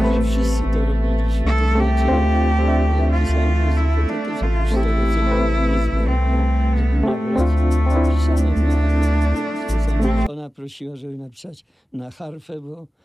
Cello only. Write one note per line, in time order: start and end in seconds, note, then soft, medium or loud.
0.00 0.17 B3 medium
0.15 1.13 A3 medium
1.46 1.81 A4 loud
1.79 3.10 G4 loud
3.10 3.78 F4 loud
3.77 4.10 E4 loud
4.09 4.44 D4 loud
4.42 4.75 F4 medium
4.75 6.08 E4 loud
6.07 6.74 C4 medium
6.73 7.07 B3 medium
7.06 8.40 A3 loud
8.38 10.02 D4 loud
10.03 10.27 C4 loud